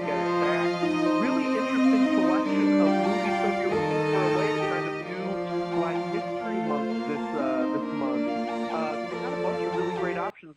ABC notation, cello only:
X:1
M:6/8
L:1/8
Q:3/8=47
K:Bb
V:1 name="Cello"
F2 E C2 E | D F2 A2 G | F4- F E | D F2 A2 G |]